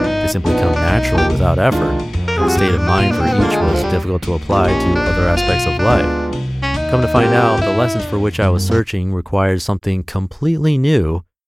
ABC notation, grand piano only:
X:1
M:3/4
L:1/8
Q:"Swing" 1/4=143
K:Cm
V:1 name="Grand piano"
z2 [F,=B,DE] z2 [F,_B,EG] | z2 [E,A,DF] z2 [G,CFA] | z4 [D,A,DF]2 | [K:Eb] z3 [F,B,EG]3 |
z4 [A,=B,DF]2 | z4 [G,CFB]2 | z6 |]